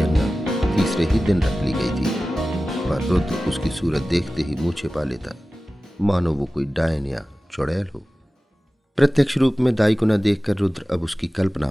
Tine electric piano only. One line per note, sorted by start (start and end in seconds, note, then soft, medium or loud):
0.00 0.46 A#3 medium
0.00 0.47 C4 medium
0.00 0.47 D#4 medium
0.00 0.47 F#4 medium
0.62 1.25 A#3 medium
0.62 1.26 C4 medium
0.62 1.26 D#4 medium
0.62 1.26 F#4 loud
1.41 2.17 A#3 medium
1.41 2.18 C4 medium
1.41 2.18 D#4 medium
1.41 2.18 F#4 medium
2.35 2.99 A#3 medium
2.35 2.99 C4 medium
2.35 3.00 D#4 medium
2.35 3.00 F#4 loud
2.35 2.66 D#5 medium
2.68 2.98 C5 medium
2.99 3.29 A#4 medium
3.15 3.78 A#3 loud
3.15 3.78 C4 medium
3.15 3.79 D#4 medium
3.15 3.62 F#4 medium
3.31 3.61 G#4 medium
3.63 3.92 F#4 medium
3.94 4.70 A#3 medium
3.94 4.70 C#4 medium
3.94 4.70 D#4 medium
3.94 4.71 F#4 loud
4.89 5.52 A#3 medium
4.89 5.52 C#4 medium
4.89 5.53 D#4 medium
4.89 5.53 F#4 medium
5.68 5.83 G#4 medium
5.68 5.83 B4 medium
5.84 6.14 B4 medium
5.84 6.14 D#5 medium
6.16 6.31 A#4 medium
6.16 6.31 C#5 medium
6.31 6.61 G#4 medium
6.31 6.61 B4 medium
6.46 7.22 G#3 medium
6.46 7.23 C#4 medium
6.46 7.23 D4 medium
6.46 7.23 F4 loud
7.41 8.04 G#3 loud
7.41 8.05 C#4 medium
7.41 8.05 D4 medium
7.41 8.05 F4 loud
8.20 8.83 G#3 medium
8.20 8.36 C#4 medium
8.20 8.36 D4 medium
8.20 8.35 F4 loud
8.37 8.52 D4 soft
8.37 8.51 F4 medium
8.52 8.67 F4 medium
8.52 8.67 G#4 medium
8.68 8.83 A#4 medium
8.84 9.14 A#4 medium
8.84 9.14 C#5 medium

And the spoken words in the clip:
अन्ना तीसरे ही दिन रख ली गई थी। पर रुद्र उसकी सूरत देखते ही मुँह छिपा लेता। मानो वो कोई डायन या चुड़ैल हो। प्रत्यक्ष रूप में दाई को न देखकर रुद्र अब उसकी कल्पना